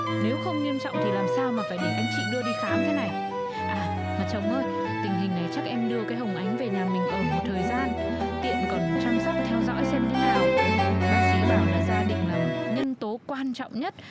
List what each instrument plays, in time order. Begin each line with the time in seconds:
0.06 cello A2, viola E4, violin C5 C6
0.93 cello B2, viola D#4, violin B4 B5
1.57 violin D#5 D#6
1.78 cello A2, viola D#4, violin F#5 F#6
2.44 violin D#5 D#6
2.66 cello G2, viola E4, violin E5 E6
3.09 violin G4 G5
3.31 violin B4 B5
3.52 cello F#2, viola D#4, violin A4 A5
3.76 violin G#4 G#5
3.97 viola D#4, violin F#4 F#5
4.40 cello G2, violin E4 E5, viola E4
4.62 violin B4 B5
4.85 cello A2, violin A4 A5
5.07 violin G4 G5
5.29 cello B2, viola E4, violin G4 G5
5.75 violin F#4 F#5, viola F#4
5.98 viola E4
6.21 cello B2, viola F#4
6.44 viola A4
6.66 violin F#4 F#5, viola G4
6.88 viola F#4, violin B4 B5
7.09 cello E2, viola G3, violin A4 A5
7.21 viola B3
7.31 viola G3, violin G4 G5
7.44 viola B3
7.54 viola G3, violin F#4 F#5
7.66 viola B3
7.77 viola G3
7.88 viola B3
7.97 viola G3, violin E4 E5
8.09 viola B3
8.20 viola G3, violin G4 G5
8.31 viola B3
8.41 viola G3, violin F#4 F#5
8.53 viola B3
8.63 viola G3
8.73 viola B3, violin E4 E5
8.85 cello C2, viola E4
8.95 viola C4
9.06 viola E4
9.16 viola C4
9.27 viola E4
9.39 viola C4
9.50 viola E4
9.61 viola C4
9.71 viola E4
9.82 viola C4
9.93 viola E4
10.03 viola C4
10.14 viola E4, violin G4 G5
10.26 viola C4
10.35 viola E4, violin C5 C6
10.47 viola C4
10.57 cello F#2, viola F#3, violin A4 A5
10.68 viola A3
10.78 viola F#3, violin G4 G5
10.90 viola A3
11.00 viola F#3, violin F#4 F#5
11.12 viola A3
11.22 viola F#3
11.33 viola A3
11.44 viola F#3, violin E4 E5
11.55 viola A3
11.66 viola F#3
11.77 viola A3
11.87 viola F#3, violin F#4 F#5
11.99 viola A3
12.09 viola F#3, violin E4 E5
12.21 viola A3
12.32 cello B2, viola D#4, violin E4 E5
12.44 viola B3
12.55 viola D#4
12.66 viola B3
12.76 violin D#4 D#5, viola G4